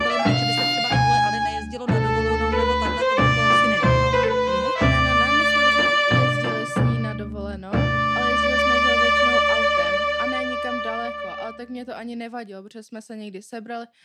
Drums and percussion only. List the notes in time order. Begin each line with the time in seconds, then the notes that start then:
0.25 frame drum, darbuka dum
0.58 darbuka tek, frame drum
0.76 darbuka ka
0.90 frame drum, darbuka dum
1.25 darbuka ka
1.88 frame drum, darbuka dum
2.54 darbuka ka
2.85 darbuka tek, frame drum
3.18 frame drum, darbuka dum
3.50 darbuka tek, frame drum
3.68 darbuka ka
3.83 frame drum, darbuka dum
4.16 darbuka ka
4.81 frame drum, darbuka dum
5.78 darbuka tek, frame drum
6.11 frame drum, darbuka dum
6.44 darbuka tek, frame drum
6.61 darbuka ka
6.76 frame drum, darbuka dum
7.73 frame drum, darbuka dum